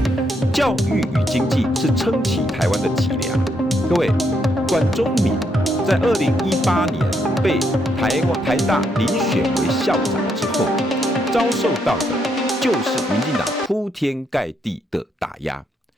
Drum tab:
HH |--o---o---o---o-|--o--oo---o---o-|--o---o---o---o-|--o--oo---o---o-|
T2 |o--o--o--o--o--o|--o--o--o--o--o-|-o--o--o--o--o--|o--o--o--o--o--o|
BD |o---o---o---o---|o---o---o---o---|o---o---o---o---|o---o---o---o---|

HH |--o---o---o---o-|--o--oo---o---o-|--o---o---o---o-|
T2 |o--o--o--o--o--o|--o--o--o--o--o-|-o--o--o--o--o--|
BD |o---o---o---o---|o---o---o---o---|o-o-o-o-o-o-o-o-|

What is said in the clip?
教育与经济是撑起台湾的脊梁。各位，管中闵在二零一八年被台湾台大遴选为校长之后，遭受到的。就是民进党铺天盖地的打压，